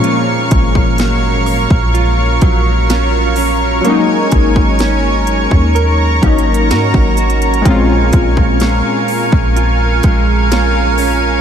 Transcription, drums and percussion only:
0.04 closed hi-hat medium
0.51 kick medium
0.51 closed hi-hat medium
0.75 kick medium
0.98 snare loud
0.98 closed hi-hat medium
1.46 open hi-hat medium
1.70 kick medium
1.95 closed hi-hat medium
2.41 kick medium
2.41 closed hi-hat medium
2.90 snare loud
2.90 closed hi-hat medium
3.36 open hi-hat medium
3.85 closed hi-hat medium
4.32 kick medium
4.32 closed hi-hat medium
4.56 kick medium
4.79 snare loud
4.79 closed hi-hat medium
5.27 closed hi-hat medium
5.51 kick medium
5.76 closed hi-hat medium
6.23 kick medium
6.23 closed hi-hat soft
6.38 closed hi-hat medium
6.54 closed hi-hat medium
6.71 snare loud
6.71 closed hi-hat medium
6.94 kick medium
7.17 closed hi-hat medium
7.17 open hi-hat medium
7.30 closed hi-hat medium
7.42 closed hi-hat medium
7.54 closed hi-hat medium
7.65 kick loud
7.65 closed hi-hat medium
8.13 kick loud
8.13 closed hi-hat medium
8.37 kick medium
8.60 snare loud
8.60 closed hi-hat medium
9.08 open hi-hat medium
9.32 kick medium
9.57 closed hi-hat medium
10.03 kick medium
10.03 closed hi-hat medium
10.52 snare loud
10.52 closed hi-hat medium
10.98 open hi-hat medium

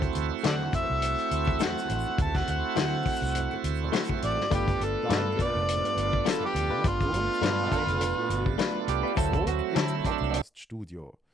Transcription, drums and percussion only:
0.02 kick medium
0.02 closed hi-hat soft
0.15 closed hi-hat medium
0.44 snare loud
0.44 closed hi-hat medium
0.73 kick medium
0.73 closed hi-hat medium
1.02 closed hi-hat medium
1.18 closed hi-hat soft
1.31 closed hi-hat medium
1.48 kick medium
1.60 snare loud
1.60 closed hi-hat medium
1.89 closed hi-hat medium
2.18 kick loud
2.18 closed hi-hat medium
2.35 kick medium
2.35 snare soft
2.35 closed hi-hat soft
2.47 closed hi-hat medium
2.77 snare loud
2.77 closed hi-hat medium
3.06 kick medium
3.06 open hi-hat medium
3.22 closed hi-hat soft
3.35 closed hi-hat medium
3.64 closed hi-hat medium
3.93 snare loud
3.93 closed hi-hat medium
4.09 kick medium
4.22 closed hi-hat medium
4.41 snare soft
4.51 kick loud
4.51 closed hi-hat medium
4.68 kick medium
4.68 closed hi-hat soft
4.81 closed hi-hat medium
5.10 snare loud
5.10 closed hi-hat medium
5.39 kick medium
5.39 closed hi-hat medium
5.68 closed hi-hat medium
5.85 closed hi-hat soft
5.97 closed hi-hat medium
6.13 kick medium
6.26 snare loud
6.26 closed hi-hat medium
6.56 closed hi-hat medium
6.84 kick loud
6.84 closed hi-hat medium
7.01 kick medium
7.01 closed hi-hat soft
7.14 closed hi-hat medium
7.43 snare loud
7.43 closed hi-hat medium
7.72 kick medium
7.72 closed hi-hat medium
7.88 closed hi-hat soft
8.01 closed hi-hat medium
8.30 closed hi-hat medium
8.46 kick medium
8.59 snare loud
8.59 closed hi-hat medium
8.88 closed hi-hat medium
9.17 kick loud
9.17 closed hi-hat medium
9.33 kick medium
9.33 closed hi-hat soft
9.47 closed hi-hat medium
9.76 snare loud
9.76 closed hi-hat medium
10.05 kick medium
10.05 closed hi-hat medium
10.34 closed hi-hat medium

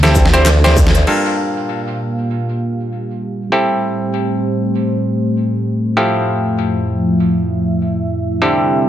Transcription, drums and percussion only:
0.03 snare medium
0.03 closed hi-hat soft
0.03 shaker soft
0.15 kick medium
0.15 shaker medium
0.26 snare medium
0.34 closed hi-hat medium
0.34 shaker soft
0.46 snare medium
0.46 clap loud
0.46 closed hi-hat medium
0.46 shaker soft
0.64 snare loud
0.64 closed hi-hat soft
0.64 shaker soft
0.77 kick loud
0.77 shaker medium
0.87 snare loud
0.95 closed hi-hat medium
0.95 shaker soft
1.07 crash medium

